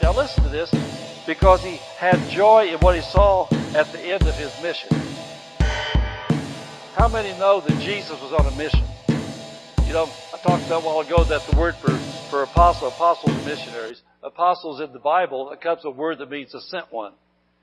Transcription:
\new DrumStaff \with { instrumentName = "Drums" } \drummode { \time 4/4 \tempo 4 = 86 <hho bd>8 bd8 <hho sn>4 <hho bd>4 <hho sn>4 | <hho bd>8 bd8 <hho sn>4 <hho bd>4 <hho sn>4 | <cymc bd>8 bd8 <hho sn>4 <hho bd>4 <hho sn>4 | <hho bd>8 bd8 <hho sn>4 <hho bd>4 <hho sn>4 |
<hho bd>8 bd8 <hho sn>4 <hho bd>4 <hho sn>4 | }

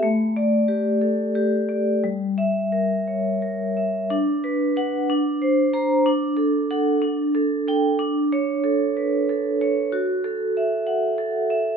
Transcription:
\new Staff \with { instrumentName = "Vibraphone" } { \time 6/8 \key d \major \tempo 4. = 62 << { r8 d''4 r4. | r8 e''4 r4. | r4 fis''8 r4 bes''8 | r4 fis''8 r4 g''8 |
r8 cis''4 r4. | r4. fis''8 r4 | } \\ { a4 g'8 a'8 g'8 d''8 | g4 bes'8 cis''8 bes'8 e''8 | d'8 b'8 b'8 d'8 c''8 c''8 | d'8 a'8 a'8 d'8 a'8 a'8 |
d'4 a'8 b'8 a'8 cis''8 | fis'8 a'8 e''4 a'8 e''8 | } >> }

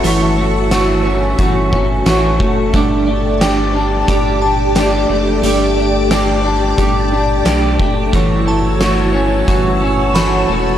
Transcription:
<<
  \new Staff \with { instrumentName = "Synth bell" } { \time 4/4 \key a \mixolydian \tempo 4 = 89 a''8 r2. r8 | r4 g''4. a''4. | r1 | r8 a''4. r4 b''4 | }
  \new Staff \with { instrumentName = "String machine" } { \time 4/4 \key a \mixolydian << { <fis' e'' cis'''>1 | <g' d'' d'''>1~ | <g' d'' d'''>1 | <fis' cis'' e'''>1 | } \\ { a''1~ | a''1~ | a''1 | a''1 | } >> }
  \new Staff \with { instrumentName = "Clean electric guitar" } { \time 4/4 \key a \mixolydian <e g a fis' cis''>8 <a fis' cis''>8 <e a fis' cis''>8 <a fis' cis''>8 <e g a fis' cis''>8 <a fis' cis''>8 <e a fis' cis''>8 <a fis' cis''>8 | <g a d' g' d''>8 <d' g' d''>8 <a d' g' d''>8 <d' g' d''>8 <g a d' g' d''>8 <d' g' d''>8 <a d' g' d''>8 <d' g' d''>8 | <g a d' g' d''>8 <d' g' d''>8 <a d' g' d''>8 <d' g' d''>8 <g a d' g' d''>8 <d' g' d''>8 <a d' g' d''>8 <d' g' d''>8 | <e g a fis' cis''>8 <a fis' cis''>8 <e a fis' cis''>8 <a fis' cis''>8 <e g a fis' cis''>8 <a fis' cis''>8 <e a fis' cis''>8 <a fis' cis''>8 | }
  \new Staff \with { instrumentName = "Clean electric guitar" } { \time 4/4 \key a \mixolydian <e a cis' fis'>8 a8 fis'8 cis'8 fis'8 cis'8 fis'8 a8 | a8 a8 g'8 d'8 g'8 d'8 g'8 a8 | a8 a8 g'8 d'8 g'8 d'8 g'8 a8 | e8 a8 fis'8 cis'8 fis'8 cis'8 fis'8 a8 | }
  \new Staff \with { instrumentName = "Sub bass" } { \clef bass \time 4/4 \key a \mixolydian g,,2 g,,4 a,,8 fis,,8 | g,,2 g,,4. fis,,8 | g,,2 g,,4 b,,8 fis,,8 | g,,2 g,,4. e,,8 | }
  \new DrumStaff \with { instrumentName = "Drums" } \drummode { \time 4/4 hh4 <hh sn tamb>4 <hh bd>8 bd8 <hh sn tamb>8 bd8 | <hh bd>4 <hh sn tamb>4 <hh bd>4 <hh sn tamb>4 | hh4 <hh sn tamb>4 <hh bd>4 <hh sn tamb>8 bd8 | <hh bd>4 <hh sn tamb>4 <hh bd>4 <hh sn tamb>4 | }
>>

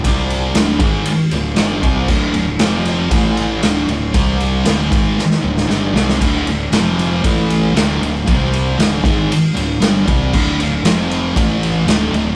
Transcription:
<<
  \new Staff \with { instrumentName = "Distorted electric guitar" } { \clef bass \time 4/4 \key d \minor \tempo 4 = 116 <c g c'>4 <d, a, d>8 <gis, ees gis>8 r8 <d, a,>8 <g, d g>8 <c g c'>8 | <d, a, d>8 <d, a,>8 <f, c f>4 <a, e a>4 <d, a, d>8 <d, a,>8 | <c g c'>4 <d, a, d>8 <gis, ees gis>8 r8 <d, a,>8 <g, d g>8 <c g c'>8 | <d, a, d>8 <d, a,>8 <f, c f>4 <a, e a>4 <d, a, d>8 <d, a,>8 |
<c g c'>4 <d, a, d>8 <gis, ees gis>8 r8 <d, a,>8 <g, d g>8 <c g c'>8 | <d, a, d>8 <d, a,>8 <f, c f>4 <a, e a>4 <d, a, d>8 <d, a,>8 | }
  \new Staff \with { instrumentName = "Picked electric bass" } { \clef bass \time 4/4 \key d \minor c,4 d,,8 gis,,8 r8 d,,8 g,,8 c,8 | d,,8 d,,8 f,,4 a,,4 d,,8 d,,8 | c,4 d,,8 gis,,8 r8 d,,8 g,,8 c,8 | d,,8 d,,8 f,,4 a,,4 d,,8 d,,8 |
c,4 d,,8 gis,,8 r8 d,,8 g,,8 c,8 | d,,8 d,,8 f,,4 a,,4 d,,8 d,,8 | }
  \new DrumStaff \with { instrumentName = "Drums" } \drummode { \time 4/4 <bd cymr>8 cymr8 <cymr sn>8 <bd cymr>8 cymr8 cymr8 <cymr sn>8 <bd cymr>8 | <cymc bd>8 cymr8 <cymr sn>8 <cymr sn>8 <bd cymr>8 cymr8 <cymr sn>8 cymr8 | <bd cymr>8 cymr8 <cymr sn>8 <bd cymr>8 sn16 sn8 sn16 sn8 sn16 sn16 | <cymc bd cymr>8 cymr8 <cymr sn>8 <cymr sn>8 <bd cymr>8 cymr8 <cymr sn>8 cymr8 |
<bd cymr>8 cymr8 <cymr sn>8 <bd cymr>8 cymr8 cymr8 <cymr sn>8 <bd cymr>8 | <cymc bd>8 cymr8 <cymr sn>8 cymr8 <bd cymr>8 cymr8 <cymr sn>8 cymr8 | }
>>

